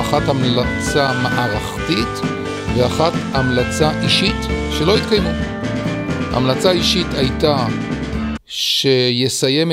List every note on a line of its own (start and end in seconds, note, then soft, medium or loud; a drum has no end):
0.00 0.11 A1 loud
0.00 0.18 A3 medium
0.00 0.86 A3 medium
0.00 0.20 B3 loud
0.00 0.17 C#4 medium
0.00 0.19 C#4 medium
0.00 0.20 C#4 medium
0.00 0.19 E4 medium
0.00 0.20 E4 medium
0.00 0.20 A4 loud
0.00 0.17 B4 medium
0.00 0.63 B4 medium
0.00 0.88 B4 medium
0.00 0.82 C#5 loud
0.18 0.57 A1 medium
0.18 0.35 B3 medium
0.18 0.35 C#4 medium
0.18 0.40 C#4 soft
0.18 0.41 E4 medium
0.18 0.35 E4 medium
0.18 0.35 A4 medium
0.18 0.41 B4 medium
0.18 kick medium
0.18 hi-hat pedal medium
0.18 open hi-hat medium
0.40 0.63 A3 medium
0.40 0.57 B3 medium
0.40 0.64 C#4 medium
0.40 0.57 C#4 medium
0.40 0.63 E4 medium
0.40 0.57 E4 medium
0.40 0.58 A4 loud
0.40 0.62 B4 loud
0.40 snare loud
0.40 hi-hat pedal medium
0.40 open hi-hat medium
0.63 0.83 F1 medium
0.63 0.80 B3 loud
0.63 0.80 C#4 medium
0.63 0.87 C#4 soft
0.63 0.87 E4 medium
0.63 0.80 E4 medium
0.63 0.80 A4 loud
0.63 0.86 B4 medium
0.63 kick loud
0.63 hi-hat pedal medium
0.63 open hi-hat medium
0.86 1.15 G1 loud
0.86 1.09 G3 medium
0.86 1.02 B3 loud
0.86 1.09 B3 medium
0.86 1.02 D4 medium
0.86 1.09 D4 loud
0.86 1.02 G4 medium
0.86 1.02 A4 loud
0.86 1.07 A4 medium
0.86 1.19 B4 loud
0.86 kick loud
0.86 hi-hat pedal medium
0.86 open hi-hat loud
1.08 1.25 B3 medium
1.08 1.30 B3 soft
1.08 1.20 C4 medium
1.08 1.25 D4 medium
1.08 1.31 D4 soft
1.08 1.25 G4 medium
1.08 1.31 A4 medium
1.08 1.25 A4 loud
1.08 hi-hat pedal medium
1.08 open hi-hat medium
1.20 1.40 A1 medium
1.20 1.76 D4 medium
1.20 1.52 B4 loud
1.31 1.54 G3 medium
1.31 1.47 B3 medium
1.31 1.54 B3 medium
1.31 1.48 D4 medium
1.31 1.55 D4 loud
1.31 1.47 G4 medium
1.31 1.52 A4 loud
1.31 1.48 B4 medium
1.31 snare loud
1.31 hi-hat pedal medium
1.31 open hi-hat loud
1.54 1.93 G1 loud
1.54 1.70 B3 medium
1.54 1.76 B3 soft
1.54 1.71 D4 medium
1.54 1.77 D4 soft
1.54 1.71 G4 medium
1.54 1.77 A4 medium
1.54 1.78 A4 medium
1.54 1.71 A4 medium
1.54 kick medium
1.54 hi-hat pedal medium
1.54 open hi-hat medium
1.76 1.99 G3 medium
1.76 1.93 B3 medium
1.76 2.00 B3 medium
1.76 1.93 D4 medium
1.76 2.00 D4 medium
1.76 1.93 G4 medium
1.76 2.42 G4 medium
1.76 1.98 A4 medium
1.76 1.93 B4 medium
1.76 kick medium
1.76 hi-hat pedal medium
1.76 open hi-hat loud
1.99 2.38 G1 medium
1.99 2.15 B3 medium
1.99 2.21 B3 soft
1.99 2.15 D4 medium
1.99 2.22 D4 medium
1.99 2.16 G4 medium
1.99 2.22 A4 medium
1.99 2.15 A4 medium
1.99 kick medium
1.99 hi-hat pedal medium
1.99 open hi-hat medium
2.22 2.45 G3 medium
2.22 2.38 B3 medium
2.22 2.45 B3 medium
2.22 2.38 D4 medium
2.22 2.45 D4 medium
2.22 2.38 G4 medium
2.22 2.38 A4 loud
2.22 2.44 A4 medium
2.22 snare loud
2.22 hi-hat pedal medium
2.22 open hi-hat medium
2.45 2.64 G1 loud
2.45 2.61 B3 loud
2.45 2.67 B3 soft
2.45 2.61 D4 medium
2.45 2.68 D4 medium
2.45 2.61 G4 medium
2.45 2.57 G4 medium
2.45 2.67 A4 medium
2.45 2.61 A4 loud
2.45 hi-hat pedal medium
2.45 open hi-hat medium
2.57 2.73 A4 medium
2.67 2.97 F1 loud
2.67 2.90 F2 medium
2.67 2.90 C3 medium
2.67 2.90 F3 medium
2.67 2.83 A3 loud
2.67 2.90 A3 medium
2.67 2.84 C4 medium
2.67 2.89 C4 medium
2.67 2.84 F4 loud
2.67 2.84 A4 loud
2.67 2.88 A4 loud
2.67 3.35 A4 loud
2.67 kick loud
2.67 hi-hat pedal medium
2.67 open hi-hat loud
2.89 3.13 F3 soft
2.89 3.06 A3 loud
2.89 3.13 A3 soft
2.89 3.06 C4 loud
2.89 3.13 C4 medium
2.89 3.06 F4 medium
2.89 3.13 A4 medium
2.89 3.06 A4 loud
2.89 hi-hat pedal medium
2.89 open hi-hat medium
3.01 3.21 G1 medium
3.13 3.36 F2 loud
3.13 3.36 C3 medium
3.13 3.36 F3 loud
3.13 3.29 A3 medium
3.13 3.35 A3 loud
3.13 3.29 C4 medium
3.13 3.35 C4 medium
3.13 3.29 F4 medium
3.13 3.30 A4 medium
3.13 3.34 A4 loud
3.13 snare loud
3.13 hi-hat pedal medium
3.13 open hi-hat loud
3.35 3.55 F1 loud
3.35 3.57 F3 soft
3.35 3.52 A3 medium
3.35 3.58 A3 medium
3.35 3.58 C4 medium
3.35 3.52 C4 medium
3.35 3.52 F4 medium
3.35 3.58 A4 medium
3.35 3.52 A4 medium
3.35 3.58 B4 medium
3.35 kick medium
3.35 hi-hat pedal medium
3.35 open hi-hat medium
3.58 3.78 F1 medium
3.58 3.81 F3 medium
3.58 3.75 A3 medium
3.58 3.81 A3 medium
3.58 3.75 C4 medium
3.58 3.81 C4 medium
3.58 3.75 F4 medium
3.58 3.79 A4 medium
3.58 4.27 C5 loud
3.58 3.75 C5 medium
3.58 kick medium
3.58 hi-hat pedal medium
3.58 open hi-hat medium
3.81 4.20 A1 medium
3.81 4.03 F3 medium
3.81 3.97 A3 medium
3.81 4.04 A3 soft
3.81 3.97 C4 medium
3.81 4.04 C4 medium
3.81 3.98 F4 medium
3.81 4.04 A4 medium
3.81 3.98 A4 medium
3.81 kick medium
3.81 hi-hat pedal medium
3.81 open hi-hat medium
4.03 4.27 F2 loud
4.03 4.27 C3 medium
4.03 4.27 F3 medium
4.03 4.20 A3 medium
4.03 4.27 A3 medium
4.03 4.20 C4 medium
4.03 4.27 C4 medium
4.03 4.20 F4 medium
4.03 4.20 A4 loud
4.03 4.25 A4 medium
4.03 snare loud
4.03 hi-hat pedal medium
4.03 open hi-hat medium
4.26 4.46 C2 medium
4.26 4.48 F3 soft
4.26 4.42 A3 medium
4.26 4.49 A3 medium
4.26 4.42 C4 medium
4.26 4.50 C4 medium
4.26 4.42 F4 medium
4.26 4.49 A4 medium
4.26 4.42 A4 medium
4.26 4.48 A4 medium
4.26 kick loud
4.26 hi-hat pedal medium
4.26 open hi-hat medium
4.49 4.78 D2 loud
4.49 4.72 D3 medium
4.49 4.72 F3 medium
4.49 4.65 A3 loud
4.49 4.72 A3 medium
4.49 4.65 D4 medium
4.49 4.72 D4 medium
4.49 4.65 F4 medium
4.49 4.70 F4 loud
4.49 4.91 A4 loud
4.49 4.65 A4 loud
4.49 kick loud
4.49 hi-hat pedal medium
4.49 open hi-hat loud
4.71 4.88 A3 loud
4.71 4.94 A3 soft
4.71 4.88 D4 loud
4.71 4.94 D4 soft
4.71 4.94 F4 medium
4.71 4.88 F4 medium
4.71 4.88 A4 loud
4.71 hi-hat pedal medium
4.71 open hi-hat medium
4.83 5.02 E2 medium
4.94 5.17 D3 medium
4.94 5.17 F3 medium
4.94 5.10 A3 medium
4.94 5.17 A3 loud
4.94 5.11 D4 medium
4.94 5.17 D4 loud
4.94 5.11 F4 medium
4.94 5.15 F4 medium
4.94 5.11 A4 medium
4.94 5.01 C5 loud
4.94 snare loud
4.94 hi-hat pedal medium
4.94 open hi-hat loud
5.17 5.36 D2 loud
5.17 5.33 A3 medium
5.17 5.38 A3 medium
5.17 5.33 D4 medium
5.17 5.39 D4 medium
5.17 5.40 F4 medium
5.17 5.33 F4 medium
5.17 6.04 D5 loud
5.17 kick loud
5.17 hi-hat pedal medium
5.17 open hi-hat medium
5.38 5.59 G1 loud
5.38 5.62 G3 medium
5.38 5.63 A3 medium
5.38 5.56 A3 medium
5.38 5.61 D4 medium
5.38 5.56 D4 medium
5.38 5.56 G4 medium
5.38 5.60 G4 medium
5.38 5.56 A4 medium
5.38 kick medium
5.38 snare medium
5.61 6.01 A1 loud
5.61 5.79 A3 medium
5.61 5.83 A3 medium
5.61 5.78 D4 medium
5.61 5.83 D4 medium
5.61 5.84 G4 medium
5.61 5.79 G4 medium
5.61 5.78 A4 medium
5.61 snare medium
5.74 snare medium
5.83 6.07 G3 loud
5.83 6.07 A3 medium
5.83 6.01 A3 loud
5.83 6.06 D4 loud
5.83 6.01 D4 loud
5.83 6.05 G4 loud
5.83 6.02 G4 loud
5.83 6.02 C5 loud
5.83 snare medium
6.06 6.27 F1 loud
6.06 6.30 A3 medium
6.06 6.25 A3 loud
6.06 6.30 D4 medium
6.06 6.25 D4 medium
6.06 6.21 F4 medium
6.06 6.30 G4 medium
6.06 6.25 G4 medium
6.06 6.25 B4 loud
6.06 snare loud
6.20 6.36 G4 medium
6.20 snare medium
6.30 6.50 G1 loud
6.30 6.53 G3 medium
6.30 6.54 A3 medium
6.30 6.53 D4 loud
6.30 6.47 D4 loud
6.30 6.47 G4 loud
6.30 6.52 G4 medium
6.30 6.47 A4 loud
6.30 kick loud
6.30 snare medium
6.30 crash medium
6.53 6.76 A3 medium
6.53 6.69 D4 loud
6.53 6.76 D4 medium
6.53 6.76 G4 medium
6.53 6.70 G4 loud
6.53 6.69 A4 loud
6.53 snare medium
6.65 6.75 G1 medium
6.65 snare medium
6.76 6.96 D2 medium
6.76 6.99 G3 medium
6.76 7.00 A3 medium
6.76 6.93 D4 medium
6.76 6.99 D4 medium
6.76 6.93 G4 medium
6.76 6.97 G4 medium
6.76 6.93 A4 medium
6.76 snare medium
6.98 7.18 C2 medium
6.98 7.21 A3 medium
6.98 7.15 D4 medium
6.98 7.21 D4 medium
6.98 7.10 F4 medium
6.98 7.22 G4 medium
6.98 7.15 G4 medium
6.98 7.15 A4 medium
6.98 snare medium
7.10 7.66 G4 medium
7.10 snare medium
7.21 7.41 D2 medium
7.21 7.45 G3 medium
7.21 7.45 A3 loud
7.21 7.38 D4 medium
7.21 7.44 D4 loud
7.21 7.38 G4 medium
7.21 7.43 G4 loud
7.21 7.38 A4 medium
7.21 kick medium
7.21 snare medium
7.43 7.83 A1 medium
7.43 7.67 A3 soft
7.43 7.56 C4 medium
7.43 7.60 D4 medium
7.43 7.68 D4 medium
7.43 7.60 G4 medium
7.43 7.67 G4 medium
7.43 7.60 A4 medium
7.56 8.17 D4 soft
7.56 snare medium
7.66 7.90 G3 medium
7.66 7.91 A3 medium
7.66 7.83 D4 loud
7.66 7.90 D4 medium
7.66 7.83 G4 loud
7.66 7.89 G4 medium
7.66 7.83 A4 loud
7.66 snare medium
7.79 snare medium
7.89 8.10 C2 medium
7.89 8.13 A3 soft
7.89 8.06 D4 medium
7.89 8.13 D4 soft
7.89 8.06 G4 medium
7.89 8.13 G4 medium
7.89 8.06 A4 loud
7.89 snare medium
8.01 snare medium
8.12 8.32 D2 loud
8.12 8.36 D3 medium
8.12 8.36 F3 medium
8.12 8.36 A3 medium
8.12 8.35 D4 medium
8.12 8.33 F4 medium
8.12 kick loud
8.12 crash medium
8.35 8.38 F4 soft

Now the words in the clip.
אחת המלצה מערכתית ואחת המלצה אישית שלא התקיימו. המלצה אישית הייתה שיסיים